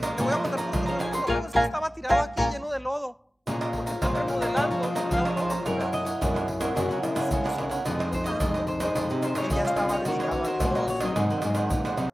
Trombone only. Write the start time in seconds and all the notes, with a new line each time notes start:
3.48 F4
5.66 E4
6.76 F#4
7.02 E4
7.85 D#4
9.51 F4
10.05 F#4
11.16 D#4